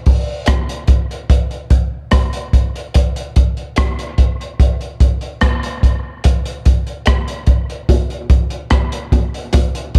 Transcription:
0.06 kick medium
0.06 open hi-hat soft
0.46 kick loud
0.46 cross-stick loud
0.46 closed hi-hat loud
0.69 closed hi-hat medium
0.87 kick medium
0.87 closed hi-hat medium
1.11 closed hi-hat soft
1.30 kick loud
1.30 closed hi-hat medium
1.51 closed hi-hat soft
1.70 kick medium
1.70 closed hi-hat medium
2.11 kick loud
2.11 cross-stick medium
2.11 closed hi-hat medium
2.33 closed hi-hat soft
2.53 kick medium
2.53 closed hi-hat medium
2.76 closed hi-hat soft
2.94 kick loud
2.94 closed hi-hat loud
3.16 closed hi-hat soft
3.36 kick medium
3.36 closed hi-hat medium
3.57 closed hi-hat soft
3.76 kick loud
3.76 cross-stick loud
3.76 closed hi-hat medium
3.99 closed hi-hat medium
4.18 kick medium
4.18 closed hi-hat medium
4.41 closed hi-hat soft
4.60 kick medium
4.60 closed hi-hat medium
4.81 closed hi-hat soft
5.00 kick medium
5.00 closed hi-hat medium
5.21 closed hi-hat soft
5.41 kick loud
5.41 cross-stick loud
5.41 closed hi-hat medium
5.63 closed hi-hat medium
5.83 kick medium
5.83 closed hi-hat medium
6.24 kick loud
6.24 closed hi-hat loud
6.46 closed hi-hat medium
6.65 kick medium
6.65 closed hi-hat medium
6.87 closed hi-hat soft
7.06 kick medium
7.06 cross-stick loud
7.06 closed hi-hat medium
7.28 closed hi-hat medium
7.47 kick medium
7.47 closed hi-hat medium
7.70 closed hi-hat soft
7.89 kick loud
7.89 closed hi-hat medium
7.89 high bongo medium
8.10 closed hi-hat soft
8.30 kick medium
8.30 closed hi-hat medium
8.50 closed hi-hat soft
8.70 kick loud
8.70 cross-stick loud
8.70 closed hi-hat medium
8.92 closed hi-hat medium
9.12 kick medium
9.12 closed hi-hat medium
9.12 high bongo medium
9.12 low bongo medium
9.34 closed hi-hat soft
9.53 kick loud
9.53 closed hi-hat loud
9.53 high bongo medium
9.75 closed hi-hat medium
9.95 kick medium
9.95 closed hi-hat medium

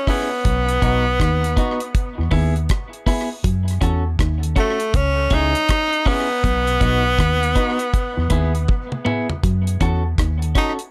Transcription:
0.07 2.29 B3 loud
0.07 0.29 C#4 medium
0.07 0.29 E4 medium
0.07 0.29 G#4 medium
0.07 kick medium
0.07 open hi-hat medium
0.31 muted clean electric guitar stroke soft
0.45 0.80 B1 loud
0.45 0.68 B2 medium
0.45 kick loud
0.45 closed hi-hat medium
0.69 closed hi-hat medium
0.82 1.17 B1 medium
0.82 1.05 B2 medium
0.82 1.04 B3 medium
0.82 1.04 D#4 medium
0.82 1.05 F#4 medium
0.82 kick medium
0.82 closed hi-hat medium
1.20 1.55 D#2 medium
1.20 1.42 D#3 medium
1.20 kick loud
1.20 cross-stick loud
1.20 closed hi-hat medium
1.44 closed hi-hat medium
1.57 1.78 B3 medium
1.57 1.79 D#4 medium
1.57 1.79 F#4 medium
1.57 kick medium
1.57 closed hi-hat medium
1.80 closed hi-hat medium
1.95 kick loud
1.95 closed hi-hat medium
2.18 2.31 E2 medium
2.18 2.26 E3 medium
2.31 2.67 D#2 medium
2.31 2.55 D#3 medium
2.31 2.53 B3 medium
2.31 2.54 E4 medium
2.31 2.54 G#4 loud
2.31 kick medium
2.31 open hi-hat soft
2.56 closed hi-hat soft
2.69 kick loud
2.69 cross-stick loud
2.69 closed hi-hat medium
2.93 closed hi-hat soft
3.06 3.28 B3 medium
3.06 3.28 E4 medium
3.06 3.29 G#4 medium
3.06 kick medium
3.06 open hi-hat medium
3.44 3.79 F#2 loud
3.44 3.67 F#3 medium
3.44 kick loud
3.44 closed hi-hat loud
3.68 closed hi-hat medium
3.81 4.17 E2 medium
3.81 4.04 E3 medium
3.81 4.03 C#4 medium
3.81 4.03 F#4 medium
3.81 4.04 A4 medium
3.81 kick medium
3.81 closed hi-hat medium
4.19 4.54 D#2 medium
4.19 4.42 D#3 medium
4.19 kick loud
4.19 cross-stick loud
4.19 closed hi-hat medium
4.43 closed hi-hat medium
4.56 4.97 A3 medium
4.56 4.78 C#4 medium
4.56 4.78 F#4 medium
4.56 4.79 A4 medium
4.56 kick medium
4.56 closed hi-hat medium
4.80 closed hi-hat medium
4.94 5.29 C#2 medium
4.94 5.16 C#3 medium
4.94 5.35 C#4 loud
4.94 kick loud
4.94 closed hi-hat medium
5.30 5.53 C#2 medium
5.30 5.46 C#3 medium
5.30 5.52 C#4 medium
5.30 6.09 D#4 loud
5.30 5.53 E4 medium
5.30 5.53 G#4 medium
5.30 kick medium
5.30 closed hi-hat medium
5.55 closed hi-hat soft
5.69 kick loud
5.69 cross-stick loud
5.69 closed hi-hat medium
5.93 closed hi-hat soft
6.06 9.06 B3 loud
6.06 6.27 C#4 medium
6.06 6.28 E4 medium
6.06 6.28 G#4 medium
6.06 kick medium
6.06 open hi-hat medium
6.30 muted clean electric guitar stroke soft
6.44 6.79 B1 loud
6.44 6.66 B2 medium
6.44 kick loud
6.44 closed hi-hat medium
6.67 closed hi-hat soft
6.81 7.16 B1 medium
6.81 7.04 B2 medium
6.81 7.02 B3 medium
6.81 7.03 D#4 medium
6.81 7.03 F#4 medium
6.81 kick loud
6.81 closed hi-hat medium
7.19 7.54 D#2 medium
7.19 7.41 D#3 medium
7.19 kick loud
7.19 cross-stick medium
7.19 closed hi-hat medium
7.43 closed hi-hat medium
7.55 7.77 B3 medium
7.55 7.77 D#4 medium
7.55 7.78 F#4 medium
7.55 kick medium
7.55 closed hi-hat medium
7.79 closed hi-hat medium
7.94 kick loud
7.94 closed hi-hat medium
8.17 8.30 E2 medium
8.17 8.25 E3 medium
8.30 8.66 D#2 medium
8.30 8.54 D#3 medium
8.30 8.52 B3 medium
8.30 8.53 E4 medium
8.30 8.53 G#4 medium
8.30 kick medium
8.30 closed hi-hat medium
8.55 closed hi-hat soft
8.68 kick loud
8.68 high tom medium
8.92 mid tom medium
9.05 9.27 B3 medium
9.05 9.27 E4 medium
9.05 9.28 G#4 medium
9.05 mid tom medium
9.30 floor tom medium
9.43 9.78 F#2 loud
9.43 9.66 F#3 medium
9.43 kick loud
9.43 closed hi-hat medium
9.67 closed hi-hat medium
9.81 10.15 E2 medium
9.81 10.03 E3 medium
9.81 10.02 C#4 medium
9.81 10.03 F#4 medium
9.81 10.03 A4 medium
9.81 kick medium
9.81 closed hi-hat medium
10.18 10.53 D#2 medium
10.18 10.41 D#3 medium
10.18 kick loud
10.18 cross-stick loud
10.18 closed hi-hat medium
10.42 closed hi-hat medium
10.55 10.77 C#4 medium
10.55 10.73 D#4 medium
10.55 10.77 F#4 medium
10.55 10.78 A4 medium
10.55 kick medium
10.55 closed hi-hat medium
10.79 closed hi-hat soft

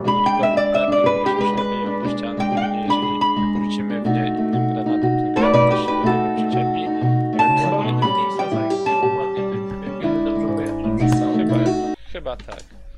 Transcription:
0.04 0.51 E2 medium
0.04 0.39 G#3 medium
0.04 0.87 D4 medium
0.04 0.53 G#4 medium
0.04 0.23 B5 medium
0.26 0.40 G5 medium
0.39 1.37 G#3 soft
0.39 0.57 E5 medium
0.53 1.00 E2 medium
0.53 1.03 G#4 medium
0.57 0.72 D5 medium
0.75 0.89 E5 medium
0.88 1.85 D4 medium
0.92 1.06 D5 medium
1.03 1.50 E2 medium
1.03 2.02 G#4 medium
1.03 1.22 B4 medium
1.26 1.40 G4 medium
1.38 2.02 G#3 medium
1.38 1.55 B4 medium
1.53 2.01 E2 medium
1.53 2.04 B4 medium
1.86 2.01 D4 medium
2.03 2.50 E2 medium
2.03 2.36 G#3 medium
2.03 2.86 D4 medium
2.03 2.50 G#4 medium
2.37 3.35 G#3 soft
2.37 2.55 G5 medium
2.52 2.99 E2 medium
2.52 3.01 G#4 medium
2.57 2.88 G5 medium
2.87 3.87 D4 medium
2.87 3.20 B5 medium
3.02 3.50 E2 medium
3.02 4.01 G#4 medium
3.21 3.69 B5 medium
3.36 4.01 G#3 medium
3.55 4.01 E2 medium
3.90 4.03 D4 medium
4.05 4.51 B2 medium
4.05 4.37 A3 medium
4.05 4.86 D#4 medium
4.05 4.53 F#4 medium
4.38 5.37 A3 soft
4.52 4.99 B2 medium
4.52 5.02 F#4 medium
4.86 5.86 D#4 medium
5.02 5.49 B2 medium
5.02 6.01 F#4 medium
5.36 6.03 A3 medium
5.36 5.53 B4 medium
5.36 5.53 D5 medium
5.53 6.00 B2 medium
5.53 5.69 B4 medium
5.53 5.70 D5 medium
5.71 5.87 G4 medium
5.71 5.86 B4 medium
5.87 6.01 D#4 medium
5.87 6.02 G4 medium
5.87 6.03 B4 medium
6.03 6.49 B2 medium
6.03 6.37 A3 medium
6.03 6.85 D#4 medium
6.03 6.52 F#4 medium
6.03 7.01 A4 medium
6.37 7.32 A3 soft
6.52 6.99 B2 medium
6.52 7.02 F#4 medium
6.86 8.00 D#4 medium
7.01 7.46 B2 medium
7.01 8.00 F#4 medium
7.33 7.98 A3 medium
7.39 8.01 A5 loud
7.47 7.83 C#3 medium
7.83 8.01 B2 medium
8.02 8.49 A2 medium
8.02 8.36 G3 medium
8.02 8.86 C#4 medium
8.02 8.51 G4 medium
8.02 8.35 B5 medium
8.38 9.36 G3 soft
8.38 8.86 G5 medium
8.52 8.99 A2 medium
8.52 8.70 E4 medium
8.70 9.01 G4 medium
8.86 9.85 C#4 medium
8.86 9.98 A5 medium
9.02 9.49 A2 medium
9.02 10.00 G4 medium
9.37 10.02 G3 medium
9.52 9.98 A2 medium
9.86 10.00 C#4 medium
10.02 10.47 E2 medium
10.02 10.34 G#3 medium
10.02 11.00 D4 medium
10.02 11.01 E4 medium
10.35 10.99 G#3 medium
10.48 10.83 G#2 medium
10.84 10.99 A2 medium
11.00 11.47 B2 medium
11.00 11.33 A3 medium
11.00 11.82 D#4 medium
11.00 11.48 F#4 medium
11.34 11.94 A3 medium
11.49 11.94 B2 medium
11.49 11.66 E4 medium
11.66 11.94 F#4 medium
11.83 11.94 D#4 medium

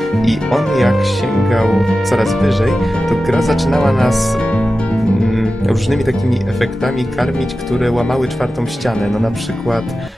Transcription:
0.00 0.25 D3 medium
0.00 0.26 C4 medium
0.00 0.26 F#4 medium
0.00 0.22 A#4 medium
0.00 0.26 A#4 medium
0.12 0.24 A2 medium
0.28 0.78 A2 medium
0.28 0.62 D3 loud
0.41 0.63 C4 medium
0.41 0.63 F#4 medium
0.41 0.63 A#4 medium
0.53 0.67 D5 medium
0.66 0.78 D3 medium
0.66 1.16 D4 medium
0.66 1.16 F4 medium
0.66 1.16 A#4 medium
0.66 1.15 C5 loud
0.81 1.15 G2 loud
0.81 1.31 G3 medium
1.13 1.22 A#4 medium
1.19 1.31 D3 medium
1.19 1.55 D4 medium
1.19 1.55 F4 medium
1.19 1.63 A4 medium
1.34 1.68 G2 medium
1.34 1.84 D3 medium
1.59 1.76 D4 soft
1.59 1.76 F4 soft
1.59 1.76 A#4 medium
1.59 2.28 A#4 loud
1.72 2.18 G2 medium
1.87 2.38 G3 medium
1.87 2.23 D4 medium
1.87 2.23 F4 medium
1.87 2.23 A#4 medium
2.25 2.37 D3 medium
2.25 2.62 D4 medium
2.25 2.62 F4 medium
2.25 2.62 A#4 medium
2.25 2.69 D5 loud
2.40 2.74 G2 medium
2.40 2.91 D3 medium
2.67 2.82 D4 medium
2.67 2.82 F4 medium
2.67 2.83 A#4 medium
2.67 2.79 C5 medium
2.78 2.90 F2 medium
2.78 3.42 A#4 medium
2.93 3.27 E2 loud
2.93 3.44 E3 medium
2.93 3.29 D4 medium
2.93 3.30 G4 medium
2.93 3.30 A#4 medium
3.31 3.44 A#2 medium
3.31 3.69 D4 medium
3.31 3.69 G4 medium
3.31 3.69 A#4 medium
3.46 3.80 E2 medium
3.46 3.97 E3 medium
3.46 3.53 A4 medium
3.61 3.75 A#4 medium
3.73 3.89 D4 medium
3.73 3.89 G4 medium
3.73 3.89 A#4 medium
3.73 4.02 C5 medium
3.84 3.97 G#2 medium
3.99 4.33 A2 medium
3.99 4.50 A3 medium
3.99 4.35 C#4 medium
3.99 4.36 G4 medium
3.99 4.36 A#4 medium
3.99 4.80 C#5 medium
4.38 4.50 E3 medium
4.38 4.75 C#4 medium
4.38 4.75 G4 medium
4.38 4.75 A#4 medium
4.52 4.87 A2 medium
4.52 5.04 E3 medium
4.79 5.02 C#4 medium
4.79 5.02 G4 medium
4.79 5.02 A#4 medium
4.90 5.03 A2 medium
5.06 5.29 G2 medium
5.06 5.57 G3 soft
5.06 5.15 A#3 soft
5.06 5.16 F4 soft
5.06 5.16 A4 soft
5.20 5.42 A#3 medium
5.20 5.43 F4 medium
5.20 5.43 A4 medium
5.45 5.81 A#3 medium
5.45 5.82 F4 medium
5.45 5.82 A4 medium
5.60 6.05 G2 medium
5.60 6.11 D3 medium
5.85 6.08 A#3 soft
5.85 6.08 F4 soft
5.85 6.09 A4 medium
6.13 6.67 G2 medium
6.13 6.64 G3 soft
6.13 6.49 A#3 soft
6.13 6.49 F4 medium
6.13 6.49 A4 medium
6.51 6.75 A#3 medium
6.51 6.75 F4 soft
6.51 6.75 A4 medium
6.67 7.17 D3 medium
6.67 7.01 D3 medium
6.80 7.18 A#3 medium
6.80 7.19 F4 medium
6.80 7.19 A4 medium
7.05 7.17 D3 medium
7.20 7.43 E2 medium
7.20 7.71 E3 soft
7.20 7.28 A#3 soft
7.20 7.28 D4 medium
7.20 7.28 G4 medium
7.34 7.56 A#3 soft
7.34 7.56 D4 medium
7.34 7.56 G4 medium
7.58 7.95 A#3 medium
7.58 7.95 D4 medium
7.58 7.95 G4 medium
7.73 8.19 E2 medium
7.73 8.24 E3 medium
7.99 8.22 A#3 soft
7.99 8.22 D4 medium
7.99 8.22 G4 medium
8.26 8.77 D#3 medium
8.26 8.80 D#3 medium
8.26 8.62 A3 medium
8.26 8.62 C#4 medium
8.26 8.63 G4 medium
8.65 8.89 A3 medium
8.65 8.89 C#4 medium
8.65 8.89 G4 medium
8.80 9.31 A#2 soft
8.80 9.14 A#2 medium
8.95 9.32 A3 medium
8.95 9.32 C#4 medium
8.95 9.32 G4 medium
9.19 9.31 A#2 medium
9.33 9.56 D3 medium
9.33 9.84 D3 soft
9.33 9.42 F3 soft
9.33 9.42 C4 soft
9.33 9.42 E4 medium
9.48 9.70 F3 medium
9.48 9.70 C4 medium
9.48 9.70 E4 medium
9.72 10.08 F3 medium
9.72 10.08 C4 medium
9.72 10.08 E4 medium
9.86 10.08 A2 medium
9.86 10.08 C3 medium

